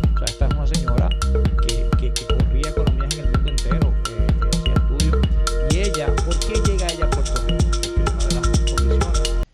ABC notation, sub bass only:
X:1
M:4/4
L:1/16
Q:"Swing 16ths" 1/4=127
K:Fm
V:1 name="Sub bass" clef=bass
z3 A,,, z F,,, z A,,, z2 C,,3 F,,,3 | F,,, z2 A,,, z F,,, z A,,, F,,, z2 F,,,4- F,,, | z3 A,,, z F,,, z A,,, z2 C,,3 F,,,3 | F,,, z2 A,,, z F,,, z A,,, F,,, z2 F,,,4- F,,, |
z3 A,,, z F,,, z A,,, z2 C,,3 F,,,3 |]